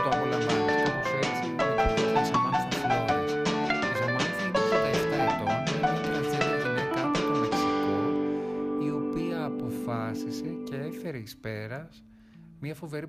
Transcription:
Already playing: steel-string acoustic guitar C3, upright piano B4 D5
0.12 upright bass D2, steel-string acoustic guitar D3, upright piano D5 F#5, kick, snare
0.31 snare
0.40 snare
0.49 steel-string acoustic guitar D3 A3 D4 F#4, kick, snare, hi-hat pedal
0.68 pedal steel guitar D5, snare
0.77 snare
0.86 upright bass A1, steel-string acoustic guitar C3, kick, snare
1.04 pedal steel guitar C5, snare
1.23 steel-string acoustic guitar B2, pedal steel guitar F#5, kick, snare, hi-hat pedal
1.41 snare
1.59 upright bass A1, steel-string acoustic guitar A2, upright piano C#5 E5, kick, snare
1.78 upright piano E5 G5, snare
1.88 snare
1.97 steel-string acoustic guitar E3 A3 C#4 E4, kick, snare, hi-hat pedal
2.15 steel-string acoustic guitar C#4 E4, upright piano F#5 A5, snare
2.25 snare
2.34 upright bass B1, steel-string acoustic guitar B2, upright piano A5 C#6, kick, snare
2.52 upright piano F#5 A5, snare
2.71 upright bass C#2, steel-string acoustic guitar C#3, kick, snare, hi-hat pedal
2.84 upright piano F#5
2.90 upright piano E5 G5, snare
3.08 upright bass D2, steel-string acoustic guitar D3, upright piano D5 F#5, kick, snare
3.27 snare
3.45 steel-string acoustic guitar D3 A3 D4 F#4, kick, snare, hi-hat pedal
3.64 steel-string acoustic guitar D4 F#4, snare
3.70 pedal steel guitar F5, snare
3.82 upright bass A1, steel-string acoustic guitar C3, pedal steel guitar D5, kick, snare
3.95 pedal steel guitar C5
4.01 snare
4.08 pedal steel guitar D5
4.19 steel-string acoustic guitar B2, pedal steel guitar D5, kick, snare, hi-hat pedal
4.38 snare
4.54 upright bass A1, steel-string acoustic guitar A2, upright piano A4 C#5, kick, snare, crash
4.65 snare
4.72 upright piano C#5 E5, snare
4.93 steel-string acoustic guitar E3 A3 C#4 E4, snare, hi-hat pedal
5.12 steel-string acoustic guitar C#4 E4, snare
5.19 upright piano E5 G5
5.27 upright bass E1, upright piano E5 A5, kick, snare
5.47 upright piano E5 G5, snare
5.67 steel-string acoustic guitar E3 A3 C#4 E4, snare, hi-hat pedal
5.83 upright piano D5 F#5, snare
5.95 snare
6.04 upright bass D2, steel-string acoustic guitar D3, kick, snare
6.13 snare
6.23 snare
6.32 snare
6.41 steel-string acoustic guitar D3 A3 D4 F#4, pedal steel guitar E5, snare, hi-hat pedal
6.53 pedal steel guitar D5
6.59 steel-string acoustic guitar D4 F#4, snare
6.65 pedal steel guitar B4
6.77 upright bass A1, steel-string acoustic guitar B2, pedal steel guitar A4, kick, snare
6.91 pedal steel guitar E4
6.96 snare
7.04 pedal steel guitar D4
7.15 steel-string acoustic guitar A2, pedal steel guitar D4, snare, hi-hat pedal
7.34 snare
7.43 snare
7.51 upright bass G1, steel-string acoustic guitar G2 B2 D3 G3 B3 G4, pedal steel guitar D4, upright piano G5, kick, crash

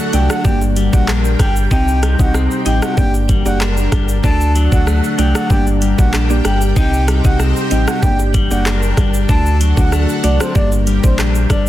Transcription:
Already playing: clean electric guitar D3 F#3 A3 D4, analog synth pad D4 F#4 A4 F#5
0.13 sub bass C2, clean electric guitar F#3, synth pluck A3 D4 F#4 D5, soft synth lead G5, closed hi-hat, shaker
0.30 soft synth lead F#5, cross-stick, shaker
0.45 sub bass G1, clean electric guitar G2, synth pluck A#3 D4 G4 D5, analog synth pad G4 A#4 G5, soft synth lead G5, kick, high bongo, shaker
0.61 high bongo, shaker
0.76 clean electric guitar G3, closed hi-hat, shaker
0.93 sub bass A#1, synth pluck A#3 D4 G4 D5, soft synth lead F#5, kick, high bongo, shaker
1.08 clean electric guitar D4, cross-stick, clap, shaker
1.25 shaker
1.39 sub bass G1, clean electric guitar G3, soft synth lead G5, kick, cross-stick, closed hi-hat, high bongo, low bongo, shaker
1.56 shaker
1.71 sub bass C2, clean electric guitar C3 D#4, synth pluck C4 D#4 G4 D#5, analog synth pad D#4 C5, soft synth lead G5, kick, shaker
1.88 shaker
2.03 clean electric guitar G3, cross-stick, closed hi-hat, shaker
2.19 sub bass C2, synth pluck C4 D#4 G4 D#5, soft synth lead F#5, kick, shaker
2.34 clean electric guitar C4, cross-stick, shaker
2.51 shaker
2.66 sub bass A1, clean electric guitar G3, synth pluck C4 D#4 G4 D#5, soft synth lead G5, closed hi-hat, shaker
2.82 soft synth lead F#5, cross-stick, shaker
2.97 sub bass G1, synth pluck A#3 D4 G4 D5, analog synth pad D4 A#4, soft synth lead G5, kick, high bongo, shaker
3.14 high bongo, shaker
3.29 clean electric guitar G3, kick, closed hi-hat, shaker
3.45 sub bass F#1, synth pluck A#3 D4 G4 D5, soft synth lead F#5, high bongo, shaker
3.61 clean electric guitar D4, cross-stick, clap, shaker
3.77 shaker
3.92 sub bass G1, clean electric guitar G3, kick, cross-stick, closed hi-hat, high bongo, low bongo, shaker
4.09 shaker
4.23 sub bass D2, clean electric guitar D3 D4, synth pluck A3 D4 F#4 D5, analog synth pad F#4 A4 F#5, soft synth lead A5, kick, shaker
4.41 shaker
4.55 clean electric guitar F#3, closed hi-hat, shaker
4.72 sub bass D2, synth pluck A3 D4 F#4 D5, soft synth lead F#5, kick, shaker
4.87 clean electric guitar A3, cross-stick, shaker
5.04 shaker
5.18 sub bass C2, clean electric guitar F#3, synth pluck A3 D4 F#4 D5, soft synth lead G5, closed hi-hat, shaker
5.35 soft synth lead F#5, cross-stick, shaker
5.50 sub bass G1, clean electric guitar G2, synth pluck A#3 D4 G4 D5, analog synth pad G4 A#4 G5, soft synth lead G5, kick, high bongo, shaker
5.67 high bongo, shaker
5.82 clean electric guitar G3, closed hi-hat, shaker
5.98 sub bass A#1, synth pluck A#3 D4 G4 D5, soft synth lead F#5, kick, high bongo, shaker
6.13 clean electric guitar D4, cross-stick, clap, shaker
6.30 synth pluck A#3 D4 G4 D5, shaker
6.45 sub bass G1, clean electric guitar G3, soft synth lead G5, cross-stick, closed hi-hat, high bongo, low bongo, shaker
6.61 shaker
6.76 sub bass C2, clean electric guitar C3 D#4, synth pluck C4 D#4 G4 D#5, analog synth pad D#4 C5, soft synth lead G5, kick, shaker
6.93 shaker
7.08 clean electric guitar G3, cross-stick, closed hi-hat, shaker
7.24 sub bass C2, synth pluck C4 D#4 G4 D#5, soft synth lead F#5, kick, shaker
7.40 clean electric guitar C4, cross-stick, shaker
7.56 shaker
7.71 sub bass A1, clean electric guitar G3, synth pluck C4 D#4 G4 D#5, soft synth lead G5, closed hi-hat, shaker
7.88 soft synth lead F#5, cross-stick, shaker
8.02 sub bass G1, synth pluck A#3 D4 G4 D5, analog synth pad D4 A#4, soft synth lead G5, kick, high bongo, shaker
8.19 high bongo, shaker
8.34 clean electric guitar G3, kick, closed hi-hat, shaker
8.51 sub bass F#1, synth pluck A#3 D4 G4 D5, soft synth lead F#5, high bongo, shaker
8.66 clean electric guitar D4, cross-stick, clap, shaker
8.83 shaker
8.97 sub bass G1, clean electric guitar G3, kick, cross-stick, closed hi-hat, high bongo, low bongo, shaker
9.14 shaker
9.29 sub bass D2, clean electric guitar D3 D4, synth pluck A3 D4 F#4 D5, analog synth pad F#4 A4 F#5, soft synth lead A5, kick, shaker
9.46 shaker
9.61 clean electric guitar F#3, closed hi-hat, shaker
9.77 sub bass D2, synth pluck A3 D4 F#4 D5, soft synth lead F#5, kick, shaker
9.92 clean electric guitar A3, cross-stick, shaker
10.09 shaker
10.23 sub bass C2, clean electric guitar F#3, synth pluck A3 D4 F#4 D5, soft synth lead D5, closed hi-hat, shaker
10.40 soft synth lead C5, cross-stick, shaker
10.55 sub bass G1, clean electric guitar G2, synth pluck A#3 D4 G4 D5, analog synth pad G4 A#4 G5, soft synth lead D5, kick, high bongo, shaker
10.72 high bongo, shaker
10.87 clean electric guitar G3, closed hi-hat, shaker
11.03 sub bass A#1, synth pluck A#3 D4 G4 D5, soft synth lead C5, kick, high bongo, shaker
11.18 clean electric guitar D4, cross-stick, clap, shaker
11.35 shaker
11.50 sub bass G1, clean electric guitar G3, soft synth lead D5, kick, cross-stick, closed hi-hat, high bongo, low bongo, shaker

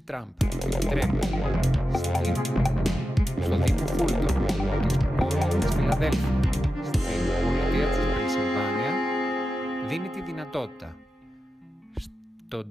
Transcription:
0.41 wobble bass F1, cello G#3, supersaw synth G#3 C4 F4, kick, closed hi-hat
0.52 cello C3, closed hi-hat
0.61 cello C3, closed hi-hat
0.72 cello C3, closed hi-hat
0.82 cello G#3, closed hi-hat
0.93 cello C3
1.02 wobble bass C2, cello F3, closed hi-hat
1.13 wobble bass G1, cello C3
1.23 cello C3, snare, closed hi-hat, low woodblock
1.33 cello F3, low woodblock
1.43 cello C3, brass ensemble C4 F4 G#4
1.54 wobble bass F1, cello G#3
1.63 cello C3, closed hi-hat
1.74 cello C3, kick
1.84 cello C3
1.94 wobble bass F2, low woodblock
2.04 cello C3, closed hi-hat
2.15 cello C3, closed hi-hat, low woodblock
2.25 cello F3, closed hi-hat
2.35 cello C3, brass ensemble C4 F4 G#4, closed hi-hat
2.45 cello C3, closed hi-hat
2.56 wobble bass F1, cello G#3
2.65 cello C3, closed hi-hat, low woodblock
2.76 cello C3
2.86 cello G#3, snare, closed hi-hat
2.97 cello C3
3.06 cello C3
3.17 cello G#3, kick
3.27 cello C3, closed hi-hat
3.37 wobble bass F2, cello C3
3.47 cello G3
3.58 cello C3
3.67 wobble bass F1, supersaw synth F3 F4 G4 A#4 D5, cello A#3, kick, closed hi-hat
3.78 cello D3, closed hi-hat
3.88 cello D3, closed hi-hat
3.98 cello D3, closed hi-hat
4.08 cello A#3, closed hi-hat
4.19 cello D3
4.29 wobble bass C2, cello G3, closed hi-hat
4.39 wobble bass G1, cello D3
4.49 cello D3, snare, closed hi-hat, low woodblock
4.60 cello G3, low woodblock
4.70 cello D3, brass ensemble D4 G4 A#4
4.80 wobble bass F1, cello A#3
4.90 cello D3, closed hi-hat
5.01 cello D3, kick
5.10 cello D3
5.21 wobble bass F2, low woodblock
5.31 cello D3, closed hi-hat
5.41 cello D3, closed hi-hat, low woodblock
5.51 cello G3, closed hi-hat
5.62 wobble bass F1, cello D3, brass ensemble D4 G4 A#4, closed hi-hat
5.72 cello D3, closed hi-hat
5.82 cello A#3
5.92 cello D3, closed hi-hat, low woodblock
6.03 wobble bass C2, cello D3
6.12 cello A#3, snare, closed hi-hat
6.23 cello D3
6.33 cello D3
6.43 cello C4, kick
6.53 cello D3, closed hi-hat
6.64 cello D3, kick
6.74 cello D4
6.84 cello D3
6.94 wobble bass F1, cello C4, brass ensemble C4 F4 G#4, supersaw synth C4 F4 G#4, kick, crash

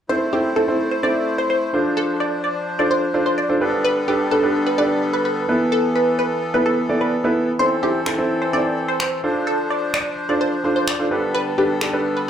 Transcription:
0.09 accordion A3 E4 C5, grand piano C4 E4 A4 C5, synth pluck C5
0.33 grand piano C4 E4 A4 C5, synth pluck G4
0.56 grand piano C4 E4 A4 C5, synth pluck A4
0.68 grand piano C4 E4 A4 C5
0.91 synth pluck C5
1.03 grand piano C4 E4 A4 C5, synth pluck D5
1.38 synth pluck C5
1.50 synth pluck C5
1.73 accordion F3 D4, grand piano D4 F4 A4 C5
1.97 synth pluck A4
2.20 synth pluck D5
2.44 synth pluck D5
2.79 grand piano D4 F4 A4 C5, synth pluck D5
2.91 synth pluck C5
3.14 grand piano D4 F4 A4 C5
3.26 synth pluck C5
3.38 synth pluck D5
3.49 grand piano D4 F4 A4 C5
3.61 accordion D3 G3 B3 A4, grand piano D4 G4 A4 B4
3.85 synth pluck B4
4.08 grand piano D4 G4 A4 B4, synth pluck G4
4.31 grand piano D4 G4 A4 B4, synth pluck A4
4.43 grand piano D4 G4 A4 B4
4.67 synth pluck B4
4.78 grand piano D4 G4 A4 B4, synth pluck D5
5.13 synth pluck B4
5.25 synth pluck B4
5.48 accordion E3 B3, grand piano B3 E4 A4 B4
5.72 synth pluck A4
5.95 synth pluck B4
6.19 synth pluck B4
6.54 grand piano B3 E4 A4 B4, synth pluck B4
6.66 synth pluck A4
6.89 grand piano B3 E4 A4 D5
7.01 synth pluck B4
7.24 grand piano B3 E4 A4 B4
7.59 accordion E3 C4 A4, grand piano C4 E4 A4 C5, synth pluck C5
7.83 grand piano C4 E4 A4 C5, synth pluck G4
8.06 grand piano C4 E4 A4 C5, synth pluck A4, finger snap
8.18 grand piano C4 E4 A4 C5
8.42 synth pluck C5
8.53 grand piano C4 E4 A4 C5, synth pluck D5
8.88 synth pluck C5
9.00 synth pluck C5, finger snap
9.23 accordion F3 D4 C5, grand piano D4 F4 A4 C5
9.47 synth pluck A4
9.70 synth pluck D5
9.94 synth pluck D5, finger snap
10.29 grand piano D4 F4 A4 C5, synth pluck D5
10.41 synth pluck C5
10.64 grand piano D4 F4 A4 C5
10.76 synth pluck C5
10.88 synth pluck D5, finger snap
10.99 grand piano D4 F4 A4 C5
11.11 accordion D3 G3 B3 A4, grand piano D4 G4 A4 B4
11.34 synth pluck B4
11.58 grand piano D4 G4 A4 B4, synth pluck G4
11.81 grand piano D4 G4 A4 D5, synth pluck A4, finger snap
11.93 grand piano D4 G4 A4 B4
12.17 synth pluck B4

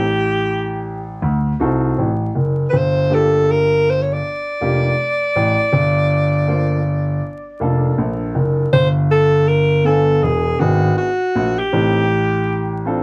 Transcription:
Already playing: grand piano A1, alto saxophone G4
1.22 grand piano D2
1.60 grand piano C2, upright piano C4 D#4 F#4 A4
1.98 grand piano A1
2.35 grand piano F#1
2.70 grand piano G1, alto saxophone B4
2.77 alto saxophone C5
3.10 upright piano A#3 D4 F4 G4
3.15 alto saxophone A4
3.51 alto saxophone A#4
3.90 alto saxophone C5
4.02 alto saxophone C#5
4.13 alto saxophone D5
4.61 grand piano F1, upright piano A#3 D4 F4 G4
5.36 grand piano A1
5.73 grand piano G1
6.48 upright piano A#3 D4 F4 C5
7.60 grand piano F1, upright piano A#3 D4 F4 A4
7.98 grand piano A#1
8.35 grand piano F#1
8.73 grand piano G1, alto saxophone C5
9.11 alto saxophone A4
9.48 alto saxophone A#4
9.85 upright piano B3 D4 F5 G#5, alto saxophone A4
10.23 grand piano E1, alto saxophone G#4
10.59 grand piano G#1, upright piano B3 D4 E4 G#4, alto saxophone F#4
10.98 alto saxophone F#4
11.35 grand piano A#1
11.59 alto saxophone G4
11.72 grand piano A1, upright piano C4 D#4 G4 A4
12.85 upright piano C4 D4 F4 A4

